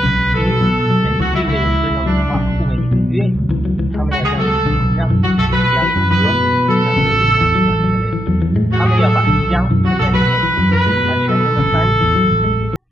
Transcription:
Already playing: B4
0.03 B1 C#3
0.34 A4
0.47 E3
0.61 B2 F#3
0.90 F#3, muted fingered electric bass stroke
1.04 D2
1.19 C#2 E3 F#4
1.34 F#3 E4
1.47 C#2 E3 E4
1.63 G#3
1.90 C#2
2.06 F#3 D4
2.33 B1 C#3
2.78 E3
2.91 B2 F#3
3.21 F#3, muted fingered electric bass stroke
3.34 D2
3.49 C#2 E3
3.65 F#3
3.78 C#2 E3
3.94 G#3
4.11 F#4
4.22 C#2 G#4
4.37 F#3 A4
4.65 B1 D3
4.80 B1
5.09 F#2 E3
5.23 F#3 F#4, muted fingered electric bass stroke
5.38 B1 A4
5.52 F#3 B4
5.82 E3
5.96 F#2 F#3
6.10 E3 B4
6.24 B2 G#3
6.68 F#3 A4
6.96 A1 C#3
7.12 A1
7.40 E2 E3
7.54 F#3, muted fingered electric bass stroke
7.69 A1
7.84 F#3
8.13 E3
8.27 E2 F#3
8.42 E3
8.56 A2 G#3
8.71 F#4
8.85 G#4
8.98 F#3 A4
9.27 B1 D3
9.42 B1
9.71 F#2 E3
9.85 F#3 F#4, muted fingered electric bass stroke
9.99 B1 A4
10.13 F#3 B4
10.43 E3
10.57 F#2 F#3
10.71 E3 B4
10.86 B2 G#3
11.28 F#3 A4
11.57 A1 C#3
11.72 A1
12.01 E2 E3
12.15 F#3, muted fingered electric bass stroke
12.30 A1
12.44 G#3

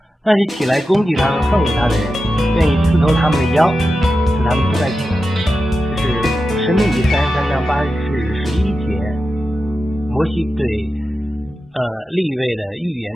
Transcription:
0.48 snare
0.60 snare
0.72 snare
0.95 mid tom
1.16 D2 D3 F#3 B3 F#4 B4, kick, closed hi-hat
1.42 kick, closed hi-hat
1.54 D2
1.65 D3 C#5, closed hi-hat
1.77 A1
1.89 D5, snare, closed hi-hat
2.14 C#5, closed hi-hat
2.24 A1
2.37 D2 B4, closed hi-hat
2.60 E2 G3 D5, kick, closed hi-hat
2.84 kick, closed hi-hat
3.07 B1 E3 C#5, closed hi-hat
3.32 E2 B3 B4, snare, closed hi-hat
3.55 B2 G4, closed hi-hat
3.79 E2 G3 B4, closed hi-hat
4.01 D2 A3 B4, kick, closed hi-hat
4.27 kick, closed hi-hat
4.39 D2
4.51 D3 C#5, closed hi-hat
4.62 F#2
4.73 A3 D5, snare, closed hi-hat
4.87 B3
4.98 D2 C#5, closed hi-hat
5.10 F#2
5.22 F#3 B4, closed hi-hat
5.36 A3
5.47 D2 F#3 D5, kick, closed hi-hat
5.72 kick, closed hi-hat
5.97 A1 D3 C#5, closed hi-hat
6.23 D2 B3 B4, snare, closed hi-hat
6.49 A2 A4, closed hi-hat
6.77 A1 F#3 C#5, snare
6.91 snare
7.04 D2 D5, kick, crash
7.10 D3 F#5 A5
7.18 D6
7.23 F#3
7.34 B3
7.44 F#4
8.45 snare
8.58 kick

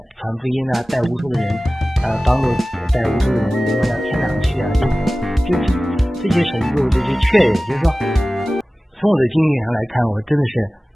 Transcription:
0.73 snare
0.89 snare
1.03 high tom
1.19 high tom
1.34 F5, mid tom
1.50 mid tom
1.65 G5, floor tom
1.81 floor tom
1.96 F1 A5, kick, crash
2.12 closed hi-hat
2.27 kick, closed hi-hat
2.43 F1, closed hi-hat
2.58 muted slap bass stroke, snare
2.73 F2
2.89 F5, kick, closed hi-hat
3.04 D2 C4 D4 G4 A4, closed hi-hat
3.20 C2 D5, kick, closed hi-hat
3.36 closed hi-hat
3.51 C4 D4 G4 A4 D#5, closed hi-hat
3.66 C4 D4 G4 A4, snare, closed hi-hat
3.82 G#1, snare
3.97 C4 D#4 F#4 A#4
4.12 A#1 C4 D#4 F#4 A#4, closed hi-hat
4.29 F#1, closed hi-hat
4.44 G1 F5, kick, closed hi-hat
4.58 B3 D4 F4 A4
4.75 kick, closed hi-hat
4.90 G1, closed hi-hat
5.05 B3 D4 F4 A4, snare
5.22 G2, closed hi-hat
5.37 kick, closed hi-hat
5.52 D2 B3 D4 F4 A4, closed hi-hat
5.68 F2 B3 D4 F4 A4, kick, closed hi-hat
5.84 closed hi-hat
5.99 kick, closed hi-hat
6.14 snare, closed hi-hat
6.30 G2 G5, snare
6.60 D2 A5, closed hi-hat
6.76 B1, closed hi-hat
6.92 C2 A#5, kick, closed hi-hat
7.08 closed hi-hat
7.22 kick, snare, closed hi-hat
7.38 C2, closed hi-hat
7.55 snare
7.69 C3, snare, closed hi-hat
7.84 G5, kick, closed hi-hat
8.00 A2 A#3 D4 F4 G4, closed hi-hat
8.15 G2 F5, kick, closed hi-hat
8.46 A#3 D4 F4 G4 G5, closed hi-hat

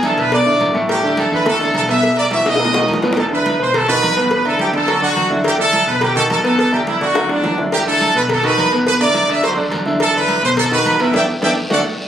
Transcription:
Already playing: E2
0.03 D3 D4 E4 A4 A5, cowbell, high conga, low agogo, short guiro
0.17 B1 B4 B5, cowbell, high conga, short guiro
0.31 B2 B3 B4 D5 D6, cowbell, high conga, low agogo, long guiro
0.45 B1 D3 D4 E4, high conga
0.60 A1, cowbell, high conga, low timbale, low agogo, short guiro
0.74 A2 A3 A4, high conga, short guiro
0.89 G4 G5, cowbell, high conga, low agogo, long guiro
1.03 D3 D4 E4 G4 G5, high conga
1.17 A4 A5, cowbell, high conga, low agogo, short guiro
1.31 E2 D3 D4 E4 B4 B5, short guiro
1.45 A2 A3 A4 A5, cowbell, high conga, low conga, low agogo, long guiro
1.60 D3 D4 E4 A4 A5, cowbell, high conga
1.74 B1 A4 A5, cowbell, high conga, low timbale, low agogo, short guiro
1.88 B2 B3 B4 E5 E6, cowbell, high conga, low agogo, short guiro
2.02 B2 B3 B4, cowbell, long guiro
2.17 D5 D6, high conga, low agogo
2.31 E3 E4 F#4 E5 E6, cowbell, high conga, high timbale, low agogo, short guiro
2.46 B1 D#5 D#6, cowbell, high bongo, high conga, short guiro
2.55 B2, high bongo, low agogo
2.60 B3 B4, cowbell, high conga, long guiro
2.65 low bongo
2.73 D#3 D#4 F#4, high bongo, high conga, low timbale
2.84 low bongo
2.88 E2, cowbell, high conga, low agogo, short guiro
2.93 low bongo
3.02 B2 B3 B4, low bongo, high conga, low timbale, short guiro
3.13 low bongo, low agogo
3.17 A4 A5, cowbell, high conga
3.31 D3 D4 E4 B4 B5, high conga
3.45 cowbell, high conga, low agogo
3.59 B1 B2 B3 B4 C5 C6
3.74 A4 A5, cowbell, high conga, low conga, low agogo
3.88 D#3 D#4 F#4 B4 B5, cowbell, high conga, low conga
4.02 E2, cowbell, high conga, low timbale, low agogo
4.16 B2 B3 B4 B5, cowbell, high conga, low agogo
4.31 B2 B3 B4 B5, cowbell, high conga
4.45 D3 D4 E4 A4 A5, high conga, low agogo
4.59 G4 G5, cowbell, high conga, low agogo
4.73 D2 D3 D4 A4 D5 A5, cowbell, high conga
4.87 F#3 F#4 A4, cowbell, high conga, low agogo
5.02 D3 D4 F#4 D5 F#5, high conga
5.16 E2, cowbell, high conga, low agogo
5.30 D3 D4 E4, high conga
5.44 G4 G5, cowbell, high conga, low agogo
5.58 D3 D4 E4 A4 A5, high conga
5.73 cowbell, high conga, low agogo
5.87 B1 B2 B3 B4 B5
6.01 G4 G5, cowbell, high conga, low conga, low agogo
6.16 D#3 D#4 F#4 A4 A5, cowbell, high conga, low conga
6.30 E2 A4 A5, cowbell, high conga, low timbale, low agogo
6.44 B2 B3 A4 B4 A5, cowbell, high conga, low agogo
6.58 B2 B3 A4 B4 A5, cowbell
6.72 D3 D4 E4 G4 G5, high conga, low agogo
6.87 E4 E5, cowbell, high conga, low agogo
7.01 D2 D3 D4 F#4 D5 F#5, cowbell, high conga
7.14 F#3 F#4 A4, cowbell, high bongo, high conga, low agogo
7.29 D3 D4 D5, low bongo, high conga
7.43 E2, cowbell, low bongo, high conga, low timbale, low agogo
7.57 D3 D4 E4, low bongo, high conga
7.72 G4 G5, cowbell, high conga, low agogo, long guiro
7.86 D3 D4 E4 A4 A5, high conga
8.01 cowbell, high conga, low agogo, short guiro
8.15 B1 B2 B3 B4 B5, short guiro
8.29 A4 A5, cowbell, high conga, low conga, low agogo, long guiro
8.43 D#3 D#4 F#4 B4 B5, cowbell, high conga, low conga
8.57 E2, cowbell, high conga, low timbale, low agogo, short guiro
8.72 B2 B3 B4, cowbell, low agogo, short guiro
8.86 B2 B3 B4 B5, cowbell, high conga, long guiro
9.00 D3 D4 E4 D5 D6, high conga, low agogo
9.15 cowbell, high conga, low agogo, short guiro
9.28 D2 D3 D4 D5 E5 E6, cowbell, high conga, short guiro
9.43 F#3 F#4 A4 C5 C6, cowbell, low agogo, long guiro
9.57 D2 D3 D4 D5, high conga
9.71 E2, cowbell, high conga, low timbale, low agogo, short guiro
9.86 D3 D4 E4, high conga, short guiro
10.00 A4 A5, cowbell, low agogo, long guiro
10.14 D3 D4 E4 B4 B5, high conga
10.28 cowbell, high conga, low agogo, short guiro
10.42 B1 B2 B3 B4 C5 C6, short guiro
10.57 A4 A5, cowbell, high conga, low conga, low agogo, long guiro
10.71 D#3 D#4 F#4 B4 B5, cowbell, high conga, low conga
10.85 E2, cowbell, high conga, low timbale, low agogo, short guiro
10.99 B2 B3 E4 B4 E5, cowbell, low agogo, short guiro
11.13 E2 B3 D4 E4 D5 E5 G5, cowbell, high conga, high timbale, long guiro
11.42 E2 B3 D4 E4 D5 E5 G5, cowbell, high conga, high timbale, long guiro
11.70 D2 A3 D4 F#4 A4 D5 F#5, cowbell, high conga, high timbale, long guiro

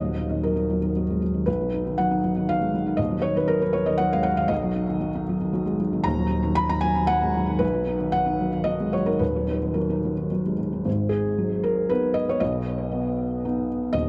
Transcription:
Already playing: D#1 D#2 D#5
0.04 F#3
0.17 D#4
0.30 D#3
0.43 F#3 A#4
0.56 D#4
0.71 F#3
0.82 D#3
0.96 F#3
1.10 G#3
1.22 F#3
1.34 D#3
1.46 B1 B4
1.61 F#3
1.74 D#4
1.87 D#3
1.98 F#3 F#5
2.11 D#4
2.24 F#3
2.37 D#3
2.49 F#3 F5
2.61 G#3
2.74 F#3
2.86 D#3
2.97 D#1 D#2 D#5
3.11 F#3
3.22 D#4 C#5
3.37 D#3 B4
3.48 F#3 A#4
3.62 D#4 B4
3.73 F#3 C#5
3.86 D#3 D#5
3.98 F#3 F#5
4.13 G#3 F5
4.23 F#3 F#5
4.37 D#3 F5
4.48 B1 D#5
4.64 F#3
4.76 D#4
4.89 D#3
5.00 F#3
5.15 D#4
5.29 F#3
5.41 D#3
5.53 F#3
5.66 G#3
5.80 F#3
5.93 D#3
6.04 D#1 D#2 A#5
6.19 F#3
6.31 D#4
6.44 D#3
6.55 F#3 B5
6.69 D#4 A#5
6.81 F#3 G#5
6.96 D#3
7.07 F#3 F#5
7.22 G#3
7.36 F#3
7.48 D#3
7.59 B1 B4
7.74 F#3
7.87 D#4
7.99 D#3
8.12 F#3 F#5
8.26 D#4
8.41 F#3
8.53 D#3
8.64 F#3 D#5
8.80 G#3
8.93 F#3 C#5
9.06 D#3 A#4
9.19 D#1 D#2 B4
9.36 F#3
9.48 D#4
9.62 D#3
9.74 F#3 A#4
9.89 D#4
10.05 F#3
10.17 D#3
10.31 F#3
10.46 G#3
10.58 F#3
10.73 D#3
10.85 G#1 G#2
11.09 G#4
11.38 F#3
11.63 A#4
11.89 B3 D#4 B4
12.14 D#5
12.29 C#5
12.40 B1 B2 D#5
12.91 B3
13.45 B3 D#4
13.93 D#1 D#2 D#5

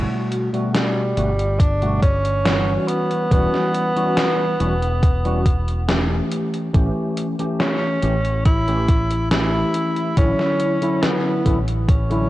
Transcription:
Already playing: B2 G3 A3 F#4
0.32 closed hi-hat
0.53 B2 G3 A3 F#4, closed hi-hat
0.74 G3, snare, closed hi-hat
1.17 G1 B2 G3 A3 F#4, closed hi-hat
1.39 closed hi-hat
1.60 D4, kick, closed hi-hat
1.81 B2 G3 A3 F#4, closed hi-hat
2.02 C#4, kick, closed hi-hat
2.25 closed hi-hat
2.45 E3 G3 C#4 F#4, snare, closed hi-hat
2.88 B3, closed hi-hat
3.11 closed hi-hat
3.31 E1 E3 G3 C#4 F#4, kick, closed hi-hat
3.54 snare
3.74 closed hi-hat
3.96 E3 G3 C#4 F#4, closed hi-hat
4.17 snare, closed hi-hat
4.59 E1 E3 G3 C#4 F#4, closed hi-hat
4.82 closed hi-hat
5.03 kick, closed hi-hat
5.25 E3 G3 C#4 F#4, closed hi-hat
5.46 kick, closed hi-hat
5.68 closed hi-hat
5.88 E3 A3 C#4 G4, snare, closed hi-hat
6.31 closed hi-hat
6.54 closed hi-hat
6.73 A1 E3 A3 C#4 G4, kick, closed hi-hat
7.17 closed hi-hat
7.39 E3 A3 C#4 G4, closed hi-hat
7.60 C#4, snare, closed hi-hat
8.02 A1 E3 A3 C#4 G4, closed hi-hat
8.25 closed hi-hat
8.45 E4, kick, closed hi-hat
8.67 E3 A3 C#4 G4, closed hi-hat
8.88 kick, closed hi-hat
9.11 closed hi-hat
9.31 E3 A3 C#4 E4 G4, snare, closed hi-hat
9.74 closed hi-hat
9.96 closed hi-hat
10.17 A1 D3 F#3 C#4 E4, kick, closed hi-hat
10.39 snare
10.60 closed hi-hat
10.81 D3 F#3 C#4 E4, closed hi-hat
11.03 B3, snare, closed hi-hat
11.45 A1 D3 F#3 C#4 E4, kick, closed hi-hat
11.68 closed hi-hat
11.88 C#4, kick, closed hi-hat
12.10 D3 F#3 C#4 E4, closed hi-hat

